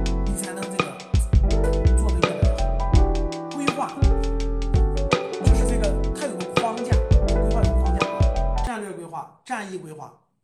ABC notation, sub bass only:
X:1
M:4/4
L:1/16
Q:"Swing 16ths" 1/4=83
K:Ador
V:1 name="Sub bass" clef=bass
F,,,2 z4 z F,,, G,,,2 B,,,2 z2 =F,,,2 | E,,,2 z4 E,,,4 G,,,2 z2 F,,,2- | F,,,2 z4 z F,,, G,,,2 B,,,2 z2 =F,,,2 |]